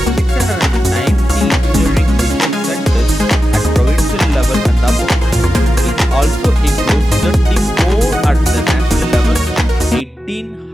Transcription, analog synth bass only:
0, 0, Header, 1, 2, 480
1, 0, Start_track
1, 0, Tempo, 447761
1, 1149, Time_signature, 4, 2, 24, 8
1, 10725, End_track
2, 0, Start_track
2, 0, Title_t, "Analog synth bass"
2, 0, Program_c, 0, 38
2, 69, Note_on_c, 0, 37, 88
2, 242, Note_off_c, 0, 37, 0
2, 429, Note_on_c, 0, 42, 81
2, 602, Note_off_c, 0, 42, 0
2, 909, Note_on_c, 0, 42, 87
2, 1082, Note_off_c, 0, 42, 0
2, 1389, Note_on_c, 0, 37, 95
2, 1562, Note_off_c, 0, 37, 0
2, 1869, Note_on_c, 0, 32, 88
2, 1955, Note_off_c, 0, 32, 0
2, 1990, Note_on_c, 0, 32, 93
2, 2162, Note_off_c, 0, 32, 0
2, 2349, Note_on_c, 0, 37, 99
2, 2522, Note_off_c, 0, 37, 0
2, 3309, Note_on_c, 0, 32, 96
2, 3482, Note_off_c, 0, 32, 0
2, 3789, Note_on_c, 0, 44, 84
2, 3875, Note_off_c, 0, 44, 0
2, 3909, Note_on_c, 0, 39, 85
2, 4082, Note_off_c, 0, 39, 0
2, 4269, Note_on_c, 0, 32, 85
2, 4442, Note_off_c, 0, 32, 0
2, 4749, Note_on_c, 0, 32, 85
2, 4922, Note_off_c, 0, 32, 0
2, 5229, Note_on_c, 0, 34, 93
2, 5402, Note_off_c, 0, 34, 0
2, 5708, Note_on_c, 0, 46, 86
2, 5795, Note_off_c, 0, 46, 0
2, 5829, Note_on_c, 0, 41, 88
2, 6002, Note_off_c, 0, 41, 0
2, 6189, Note_on_c, 0, 34, 81
2, 6362, Note_off_c, 0, 34, 0
2, 6669, Note_on_c, 0, 34, 85
2, 6842, Note_off_c, 0, 34, 0
2, 7148, Note_on_c, 0, 32, 94
2, 7322, Note_off_c, 0, 32, 0
2, 7629, Note_on_c, 0, 44, 87
2, 7715, Note_off_c, 0, 44, 0
2, 7748, Note_on_c, 0, 39, 92
2, 7922, Note_off_c, 0, 39, 0
2, 8108, Note_on_c, 0, 32, 85
2, 8282, Note_off_c, 0, 32, 0
2, 8589, Note_on_c, 0, 32, 84
2, 8762, Note_off_c, 0, 32, 0
2, 9068, Note_on_c, 0, 39, 102
2, 9242, Note_off_c, 0, 39, 0
2, 9549, Note_on_c, 0, 27, 90
2, 9635, Note_off_c, 0, 27, 0
2, 9669, Note_on_c, 0, 34, 84
2, 9842, Note_off_c, 0, 34, 0
2, 10028, Note_on_c, 0, 39, 86
2, 10202, Note_off_c, 0, 39, 0
2, 10508, Note_on_c, 0, 39, 86
2, 10682, Note_off_c, 0, 39, 0
2, 10725, End_track
0, 0, End_of_file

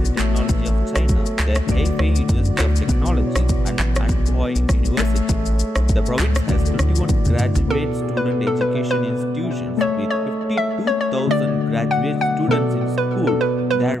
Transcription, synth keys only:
0, 0, Header, 1, 2, 480
1, 0, Start_track
1, 0, Key_signature, 2, "minor"
1, 0, Tempo, 600000
1, 394, Time_signature, 4, 2, 24, 8
1, 11156, End_track
2, 0, Start_track
2, 0, Title_t, "Synth keys"
2, 0, Program_c, 0, 88
2, 0, Control_c, 0, 64, 127
2, 0, Note_on_c, 0, 47, 79
2, 0, Note_on_c, 0, 59, 70
2, 0, Note_on_c, 0, 66, 69
2, 0, Note_on_c, 0, 74, 86
2, 111, Note_off_c, 0, 47, 0
2, 118, Note_off_c, 0, 59, 0
2, 125, Note_off_c, 0, 66, 0
2, 131, Note_off_c, 0, 74, 0
2, 133, Note_on_c, 0, 57, 79
2, 146, Note_on_c, 0, 69, 71
2, 159, Note_on_c, 0, 73, 68
2, 163, Control_c, 0, 64, 0
2, 173, Note_on_c, 0, 76, 85
2, 285, Control_c, 0, 64, 127
2, 1319, Note_off_c, 0, 57, 0
2, 1326, Note_off_c, 0, 69, 0
2, 1332, Note_on_c, 0, 50, 74
2, 1333, Note_off_c, 0, 73, 0
2, 1340, Note_off_c, 0, 76, 0
2, 1346, Note_on_c, 0, 57, 70
2, 1359, Note_on_c, 0, 66, 70
2, 1365, Control_c, 0, 64, 0
2, 1372, Note_on_c, 0, 74, 85
2, 1524, Control_c, 0, 64, 127
2, 2284, Note_off_c, 0, 50, 0
2, 2291, Note_off_c, 0, 57, 0
2, 2294, Note_on_c, 0, 47, 78
2, 2298, Note_off_c, 0, 66, 0
2, 2304, Note_off_c, 0, 74, 0
2, 2307, Note_on_c, 0, 59, 73
2, 2321, Note_on_c, 0, 66, 71
2, 2325, Control_c, 0, 64, 0
2, 2334, Note_on_c, 0, 74, 83
2, 2445, Control_c, 0, 64, 127
2, 3952, Note_off_c, 0, 47, 0
2, 3959, Note_off_c, 0, 59, 0
2, 3966, Note_off_c, 0, 66, 0
2, 3972, Note_off_c, 0, 74, 0
2, 3974, Note_on_c, 0, 57, 79
2, 3988, Note_on_c, 0, 69, 71
2, 4001, Note_on_c, 0, 73, 67
2, 4006, Control_c, 0, 64, 0
2, 4014, Note_on_c, 0, 76, 86
2, 4141, Control_c, 0, 64, 127
2, 5160, Note_off_c, 0, 57, 0
2, 5167, Note_off_c, 0, 69, 0
2, 5174, Note_off_c, 0, 73, 0
2, 5174, Note_on_c, 0, 50, 73
2, 5181, Note_off_c, 0, 76, 0
2, 5187, Note_on_c, 0, 57, 69
2, 5200, Note_on_c, 0, 66, 65
2, 5205, Control_c, 0, 64, 0
2, 5214, Note_on_c, 0, 74, 79
2, 5349, Control_c, 0, 64, 127
2, 6125, Note_off_c, 0, 50, 0
2, 6131, Note_off_c, 0, 57, 0
2, 6135, Note_on_c, 0, 47, 70
2, 6138, Note_off_c, 0, 66, 0
2, 6145, Note_off_c, 0, 74, 0
2, 6148, Note_on_c, 0, 59, 63
2, 6162, Note_on_c, 0, 66, 64
2, 6163, Control_c, 0, 64, 0
2, 6175, Note_on_c, 0, 74, 82
2, 6283, Control_c, 0, 64, 127
2, 7793, Note_off_c, 0, 47, 0
2, 7799, Note_off_c, 0, 59, 0
2, 7806, Note_off_c, 0, 66, 0
2, 7813, Note_off_c, 0, 74, 0
2, 7816, Note_on_c, 0, 57, 70
2, 7829, Note_on_c, 0, 69, 65
2, 7843, Note_on_c, 0, 73, 65
2, 7844, Control_c, 0, 64, 0
2, 7856, Note_on_c, 0, 76, 77
2, 8001, Control_c, 0, 64, 127
2, 9001, Note_off_c, 0, 57, 0
2, 9008, Note_off_c, 0, 69, 0
2, 9015, Note_off_c, 0, 73, 0
2, 9015, Note_on_c, 0, 50, 68
2, 9021, Note_off_c, 0, 76, 0
2, 9028, Note_on_c, 0, 57, 64
2, 9041, Note_on_c, 0, 66, 61
2, 9046, Control_c, 0, 64, 0
2, 9055, Note_on_c, 0, 74, 76
2, 9180, Control_c, 0, 64, 127
2, 9966, Note_off_c, 0, 50, 0
2, 9972, Note_off_c, 0, 57, 0
2, 9977, Note_on_c, 0, 47, 72
2, 9979, Note_off_c, 0, 66, 0
2, 9986, Note_off_c, 0, 74, 0
2, 9990, Note_on_c, 0, 59, 69
2, 10004, Note_on_c, 0, 66, 66
2, 10005, Control_c, 0, 64, 0
2, 10017, Note_on_c, 0, 74, 79
2, 10128, Control_c, 0, 64, 127
2, 11156, Note_off_c, 0, 47, 0
2, 11156, Note_off_c, 0, 59, 0
2, 11156, Note_off_c, 0, 66, 0
2, 11156, Note_off_c, 0, 74, 0
2, 11156, End_track
0, 0, End_of_file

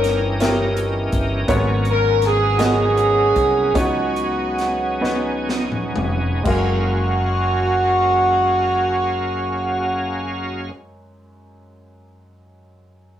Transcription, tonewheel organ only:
0, 0, Header, 1, 2, 480
1, 0, Start_track
1, 0, Key_signature, 6, "major"
1, 0, Tempo, 732601
1, 972, Time_signature, 6, 3, 24, 8
1, 1944, Tempo, 807537
1, 2904, Tempo, 892857
1, 3384, Tempo, 978793
1, 3864, Tempo, 1029160
1, 7007, End_track
2, 0, Start_track
2, 0, Title_t, "Tonewheel organ"
2, 0, Program_c, 0, 16
2, 0, Note_on_c, 0, 52, 52
2, 0, Note_on_c, 0, 61, 48
2, 0, Note_on_c, 0, 67, 64
2, 0, Note_on_c, 0, 70, 49
2, 0, Note_on_c, 0, 75, 46
2, 951, Note_off_c, 0, 61, 0
2, 960, Note_off_c, 0, 52, 0
2, 963, Note_off_c, 0, 67, 0
2, 964, Note_off_c, 0, 75, 0
2, 972, Note_on_c, 0, 61, 53
2, 972, Note_on_c, 0, 68, 61
2, 974, Note_on_c, 0, 59, 47
2, 976, Note_on_c, 0, 54, 56
2, 2392, Note_off_c, 0, 70, 0
2, 2397, Note_off_c, 0, 68, 0
2, 2417, Note_on_c, 0, 63, 49
2, 2417, Note_on_c, 0, 68, 57
2, 3845, Note_off_c, 0, 61, 0
2, 3846, Note_off_c, 0, 54, 0
2, 3846, Note_off_c, 0, 59, 0
2, 3854, Note_off_c, 0, 63, 0
2, 3854, Note_off_c, 0, 68, 0
2, 3868, Note_on_c, 0, 54, 52
2, 3870, Note_on_c, 0, 68, 57
2, 3870, Note_on_c, 0, 77, 44
2, 3873, Note_on_c, 0, 58, 46
2, 3873, Note_on_c, 0, 61, 47
2, 5843, Note_off_c, 0, 54, 0
2, 5844, Note_off_c, 0, 68, 0
2, 5845, Note_off_c, 0, 77, 0
2, 5847, Note_off_c, 0, 61, 0
2, 5848, Note_off_c, 0, 58, 0
2, 7007, End_track
0, 0, End_of_file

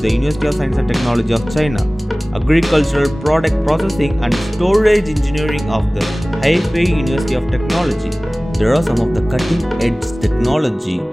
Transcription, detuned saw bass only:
0, 0, Header, 1, 2, 480
1, 0, Start_track
1, 0, Tempo, 422535
1, 107, Time_signature, 4, 2, 24, 8
1, 11973, End_track
2, 0, Start_track
2, 0, Title_t, "Detuned saw bass"
2, 0, Program_c, 0, 39
2, 107, Note_on_c, 0, 32, 98
2, 1672, Note_on_c, 0, 27, 101
2, 1689, Note_off_c, 0, 32, 0
2, 2011, Note_off_c, 0, 27, 0
2, 2024, Note_on_c, 0, 32, 103
2, 3575, Note_off_c, 0, 32, 0
2, 3943, Note_on_c, 0, 32, 104
2, 5509, Note_on_c, 0, 27, 105
2, 5526, Note_off_c, 0, 32, 0
2, 5850, Note_off_c, 0, 27, 0
2, 5864, Note_on_c, 0, 32, 103
2, 7415, Note_off_c, 0, 32, 0
2, 7545, Note_on_c, 0, 27, 99
2, 7768, Note_off_c, 0, 27, 0
2, 7786, Note_on_c, 0, 32, 101
2, 9350, Note_on_c, 0, 27, 104
2, 9367, Note_off_c, 0, 32, 0
2, 9691, Note_off_c, 0, 27, 0
2, 9705, Note_on_c, 0, 32, 106
2, 11256, Note_off_c, 0, 32, 0
2, 11623, Note_on_c, 0, 32, 103
2, 11973, Note_off_c, 0, 32, 0
2, 11973, End_track
0, 0, End_of_file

